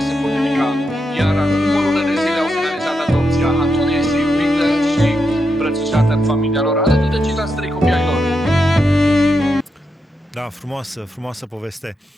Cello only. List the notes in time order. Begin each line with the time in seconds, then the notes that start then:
Already playing: C#4
0.91 B3
1.22 D4
2.16 E4
2.49 F#4
2.80 E4
3.10 D4
7.85 B3
8.47 E4
8.77 D4
9.41 C#4